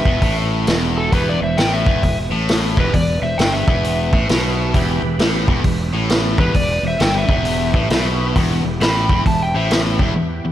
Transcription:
Already playing: lead electric guitar B4, electric slide guitar E5
0.05 fingered electric bass E1, distorted electric guitar E2, kick
0.22 fingered electric bass A1, distorted electric guitar A2, kick, open hi-hat
0.67 fingered electric bass E1, distorted electric guitar E2, snare, open hi-hat
0.97 lead electric guitar F#4, electric slide guitar A4
1.12 fingered electric bass E1, distorted electric guitar E2, lead electric guitar G4, electric slide guitar B4, kick, open hi-hat
1.29 lead electric guitar B4, electric slide guitar D5
1.41 fingered electric bass E1, distorted electric guitar E2, lead electric guitar C5, electric slide guitar E5
1.57 fingered electric bass A1, distorted electric guitar A2, lead electric guitar E5, electric slide guitar G5, snare, open hi-hat
1.72 lead electric guitar B4, electric slide guitar E5
1.86 fingered electric bass E1, distorted electric guitar E2, kick
2.03 fingered electric bass E1, distorted electric guitar E2, kick, open hi-hat
2.31 fingered electric bass A1, distorted electric guitar A2
2.49 snare, open hi-hat
2.77 fingered electric bass E1, distorted electric guitar E2, lead electric guitar G4, electric slide guitar B4, kick
2.94 fingered electric bass E1, distorted electric guitar E2, lead electric guitar B4, electric slide guitar D5, kick, open hi-hat
3.22 fingered electric bass E1, distorted electric guitar E2, lead electric guitar C5, electric slide guitar E5
3.38 fingered electric bass G1, distorted electric guitar G2, lead electric guitar E5, electric slide guitar G5, snare, open hi-hat
3.53 lead electric guitar B4, electric slide guitar E5
3.67 fingered electric bass E1, distorted electric guitar E2, kick
3.84 open hi-hat
4.13 fingered electric bass A1, distorted electric guitar A2, kick
4.29 fingered electric bass B1, distorted electric guitar B2, snare, open hi-hat
4.74 fingered electric bass E1, distorted electric guitar E2, tonewheel organ E4 G4 B4, kick, open hi-hat
5.02 fingered electric bass E1, distorted electric guitar E2
5.18 fingered electric bass A1, distorted electric guitar A2, snare, open hi-hat
5.48 fingered electric bass E1, distorted electric guitar E2, kick
5.64 fingered electric bass E1, distorted electric guitar E2, kick, open hi-hat
5.93 fingered electric bass A1, distorted electric guitar A2
6.10 snare, open hi-hat
6.38 fingered electric bass E1, distorted electric guitar E2, lead electric guitar G4, electric slide guitar B4, kick
6.54 fingered electric bass E1, distorted electric guitar E2, lead electric guitar B4, electric slide guitar D5, kick, open hi-hat
6.83 fingered electric bass E1, distorted electric guitar E2, lead electric guitar C5
6.88 electric slide guitar E5
6.98 fingered electric bass G1, distorted electric guitar G2, lead electric guitar E5, electric slide guitar G5, snare, open hi-hat
7.14 lead electric guitar B4, electric slide guitar E5
7.29 fingered electric bass E1, distorted electric guitar E2, kick
7.45 open hi-hat
7.74 fingered electric bass A1, distorted electric guitar A2, kick
7.90 fingered electric bass B1, distorted electric guitar B2, snare, open hi-hat
8.36 fingered electric bass E1, distorted electric guitar E2, tonewheel organ B3 E4 G4, kick, open hi-hat
8.64 fingered electric bass E1, distorted electric guitar E2
8.81 fingered electric bass A1, distorted electric guitar A2, lead electric guitar G5, electric slide guitar B5, snare, open hi-hat
9.09 fingered electric bass E1, distorted electric guitar E2, kick
9.26 fingered electric bass E1, distorted electric guitar E2, lead electric guitar E5, electric slide guitar A5, kick, open hi-hat
9.39 lead electric guitar E5, electric slide guitar G5
9.54 fingered electric bass A1, distorted electric guitar A2, lead electric guitar C5, electric slide guitar E5
9.71 snare, open hi-hat
9.99 fingered electric bass E1, distorted electric guitar E2, kick
10.16 distorted electric guitar E2
10.45 distorted electric guitar E2

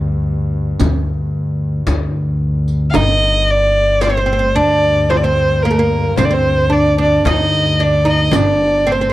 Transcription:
Already playing: upright bass D2, double bass G2
0.80 upright bass D2, riq, frame drum
1.87 upright bass D2, riq, frame drum
2.68 riq
2.90 violin F5, riq, frame drum
2.95 upright bass G1, double bass G2, oud D#4, violin D#5
3.48 violin D5, riq
4.01 oud C4, violin C5, riq, frame drum
4.10 oud C4
4.17 oud C4
4.26 oud C4
4.33 oud C4
4.39 oud C4
4.56 upright bass D2, oud D4, violin D5
5.10 oud C4, violin C5, frame drum
5.17 violin D5
5.23 oud C4, violin C5
5.62 oud A#3, violin A#4
5.71 oud A3
5.79 oud A#3
6.17 upright bass D2, oud C4, violin C5, riq, frame drum
6.25 violin D5
6.31 oud C4, violin C5
6.70 oud D4, violin D5
6.98 oud D4, violin D5
7.25 upright bass D2, oud D#4, violin D#5, riq, frame drum
7.80 oud D4, violin D5
8.05 oud D#4, riq
8.10 violin D#5
8.31 upright bass G1, oud D4, violin D5, riq, frame drum
8.86 oud C4, riq
8.91 oud C4, violin C5
9.01 oud C4

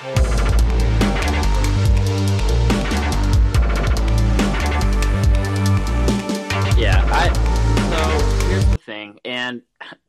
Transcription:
Already playing: supersaw synth G2 G3 A#3 A4, swell
0.16 wobble bass G1, supersaw synth G3 D4 A4 A#4, kick, closed hi-hat, crash, impact
0.38 closed hi-hat
0.49 kick, closed hi-hat
0.59 detuned saw bass A1, closed hi-hat
0.70 finger snap
0.80 closed hi-hat
1.01 wobble bass G1, snare, closed hi-hat
1.22 wobble bass D2, finger snap, closed hi-hat
1.28 closed hi-hat
1.43 detuned saw bass G1, closed hi-hat
1.55 closed hi-hat
1.64 finger snap, open hi-hat
1.76 detuned saw bass G2
1.85 kick, closed hi-hat
1.97 finger snap
2.07 closed hi-hat
2.18 closed hi-hat
2.28 closed hi-hat
2.39 detuned saw bass G1, finger snap
2.49 detuned saw bass A#1, closed hi-hat
2.70 wobble bass G1, snare, closed hi-hat
2.81 finger snap
2.91 wobble bass D2, snare, closed hi-hat
2.97 closed hi-hat
3.12 detuned saw bass G1, closed hi-hat
3.24 closed hi-hat
3.33 kick, open hi-hat
3.54 wobble bass G1, supersaw synth D5, kick, closed hi-hat
3.76 closed hi-hat
3.87 kick, closed hi-hat
3.97 detuned saw bass A1, closed hi-hat
4.08 finger snap
4.18 closed hi-hat
4.39 wobble bass G1, snare, closed hi-hat
4.60 wobble bass D2, finger snap, closed hi-hat
4.66 closed hi-hat
4.81 detuned saw bass G1, closed hi-hat
4.93 closed hi-hat
5.02 finger snap, open hi-hat
5.14 detuned saw bass G2
5.24 kick, closed hi-hat
5.35 finger snap
5.45 closed hi-hat
5.56 closed hi-hat
5.66 closed hi-hat
5.77 detuned saw bass G1, finger snap
5.87 detuned saw bass A#1, open hi-hat
6.08 snare, closed hi-hat
6.19 finger snap
6.29 snare, closed hi-hat
6.35 closed hi-hat
6.50 wobble bass G2, closed hi-hat
6.62 closed hi-hat
6.71 detuned saw bass G1, kick, open hi-hat
6.92 wobble bass G1, supersaw synth A#4, kick, closed hi-hat
7.14 closed hi-hat
7.25 kick, closed hi-hat
7.35 detuned saw bass A1, closed hi-hat
7.46 finger snap
7.56 closed hi-hat
7.77 wobble bass G1, snare, closed hi-hat
7.98 wobble bass D2, finger snap, closed hi-hat
8.04 closed hi-hat
8.19 detuned saw bass G1, closed hi-hat
8.31 closed hi-hat
8.40 finger snap, open hi-hat
8.52 detuned saw bass G2
8.62 kick, closed hi-hat

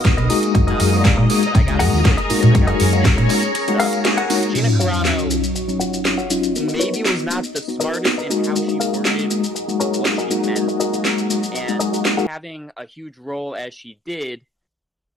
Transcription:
Already playing: string machine D#5
0.04 tine electric piano A#3 B3 D#4 F#4, kick, snare, closed hi-hat, tambourine
0.17 fingered electric bass B1, clean electric guitar A#4 B4 D#5, closed hi-hat
0.29 tine electric piano G#3 A#3 D#4 F#4, string machine G#4 A#5, clean electric guitar G#4 A#4 D#5, open hi-hat, tambourine
0.43 closed hi-hat, tambourine
0.54 fingered electric bass F#2, tine electric piano G#3 A#3 D#4 F#4, kick, closed hi-hat, tambourine
0.67 clean electric guitar G#4 A#4 D#5, closed hi-hat
0.80 fingered electric bass F#2, open hi-hat, tambourine
0.92 tine electric piano G#3 A#3 D#4 F#4, tambourine
1.05 kick, snare, closed hi-hat
1.17 fingered electric bass A#2, muted clean electric guitar stroke
1.29 tine electric piano G#3 A#3 D#4 F#4, muted clean electric guitar stroke, open hi-hat, tambourine
1.43 closed hi-hat, tambourine
1.55 fingered electric bass C#2, kick, closed hi-hat, tambourine
1.67 tine electric piano G#3 A#3 D#4 F#4, closed hi-hat
1.79 fingered electric bass F#2, clean electric guitar G#4 A#4 F#5, open hi-hat, tambourine
1.93 fingered electric bass D#2, tambourine
2.04 tine electric piano G#3 A#3 D#4 F#4, kick, snare, closed hi-hat
2.17 clean electric guitar G#4 A#4 D#5, closed hi-hat
2.29 tine electric piano G#3 A#3 D#4 F#4, string machine C#5, muted fingered electric bass stroke, open hi-hat, tambourine
2.43 fingered electric bass A#2, closed hi-hat, tambourine
2.54 tine electric piano G#3 A#3 D#4 F#4, kick, closed hi-hat, tambourine
2.67 clean electric guitar G#4 A#4 D#5, closed hi-hat
2.80 fingered electric bass F#2, open hi-hat, tambourine
2.92 tine electric piano G#3 A#3 D#4 F#4, closed hi-hat, tambourine
3.05 kick, snare, closed hi-hat, tambourine
3.17 fingered electric bass A#2, muted clean electric guitar stroke, closed hi-hat
3.29 tine electric piano G#3 A#3 D#4 F#4, muted clean electric guitar stroke, open hi-hat, tambourine
3.43 closed hi-hat, tambourine
3.55 closed hi-hat, tambourine
3.67 tine electric piano G#3 A#3 D#4 F#4, closed hi-hat
3.79 clean electric guitar G#4 A#4 F5, open hi-hat, tambourine
3.93 closed hi-hat, tambourine
4.04 tine electric piano G#3 A#3 D#4 F#4, snare, closed hi-hat, tambourine
4.17 clean electric guitar G#4 A#4 F#5, closed hi-hat
4.29 tine electric piano G#3 A#3 D#4 F#4, open hi-hat, tambourine
4.43 closed hi-hat, tambourine
4.54 tine electric piano F#3 C#4 D#4 F4, string machine F#3 D#5 C#6, crash, sub drop, shaker
4.67 muted clean electric guitar stroke, shaker
4.79 clean electric guitar F4 F#4 C#5 F5, shaker
4.92 tine electric piano F#3 C#4 D#4 F5, shaker
5.05 muted clean electric guitar stroke, snare, shaker
5.19 shaker
5.30 tine electric piano F#3 C#4 D#4 F4, shaker
5.44 shaker
5.55 muted clean electric guitar stroke, shaker
5.67 tine electric piano F#3 C#4 D#4, shaker
5.79 clean electric guitar F4 F#4 C#5 F#5, shaker
5.93 shaker
6.05 tine electric piano F#3 C#4 D#4 F4, snare, shaker
6.17 clean electric guitar F4 F#4 C#5 F#5, shaker
6.30 tine electric piano F#3 C#4 D#4 F4, shaker
6.42 muted clean electric guitar stroke, shaker
6.55 tine electric piano A#3 B3 D#4 F#4, shaker
6.68 muted clean electric guitar stroke, shaker
6.79 clean electric guitar A#4 B4 C#5, shaker
6.93 tine electric piano B3 D#4 F#4, shaker
7.04 muted clean electric guitar stroke, snare, shaker
7.19 shaker
7.29 tine electric piano A#3 B3 D#4 F#4, shaker
7.44 shaker
7.55 muted clean electric guitar stroke, shaker
7.68 tine electric piano B3 D#4 F#4, shaker
7.80 clean electric guitar A#4 B4 D#5, shaker
7.94 shaker
8.04 tine electric piano A#3 B3 D#4 F#4, snare, shaker
8.18 clean electric guitar A#4 B4 D#5, shaker
8.30 tine electric piano G#3 A#3 D#4 F#4, string machine F#4 G#4 A#5, clean electric guitar F#4 G#4 A#4 D#5, shaker
8.44 shaker
8.55 tine electric piano G#3 A#3 D#4 F#4, shaker
8.68 muted clean electric guitar stroke, shaker
8.80 clean electric guitar F#4 G#4 A#4 F5, shaker
8.92 tine electric piano G#3 A#3 D#4 F#4, shaker
9.05 muted clean electric guitar stroke, snare, shaker
9.19 shaker
9.30 tine electric piano G#3 A#3 D#4 F#4, shaker
9.44 shaker
9.55 muted clean electric guitar stroke, shaker
9.67 tine electric piano G#3 A#3 D#4 F#4, shaker
9.80 clean electric guitar F#4 G#4 A#4 C#5, shaker
9.94 shaker
10.05 tine electric piano G#3 A#3 D#4 F#4, snare, shaker
10.18 clean electric guitar F#4 G#4 A#4 D#5, shaker
10.30 tine electric piano G#3 A#3 D#4 F#4, shaker
10.43 muted clean electric guitar stroke, shaker
10.55 tine electric piano G#3 A#3 D#4 F#4, shaker
10.68 muted clean electric guitar stroke, shaker
10.80 clean electric guitar F#4 G#4 A#4 D#5, shaker
10.92 tine electric piano G#3 A#3 D#4 F#4, shaker
11.05 muted clean electric guitar stroke, snare, shaker
11.18 shaker
11.30 tine electric piano G#3 A#3 D#4 F#4, shaker
11.43 shaker
11.55 muted clean electric guitar stroke, shaker
11.67 tine electric piano G#3 A#3 D#4 F#4, shaker
11.79 clean electric guitar F#4 G#4 A#4 D#5, shaker
11.92 tine electric piano G#3 A#3 D#4 F#4, shaker
12.05 snare, shaker
12.17 tine electric piano G#3 A#3 D#4 F#4, clean electric guitar F#4 G#4 A#4 F#5, shaker

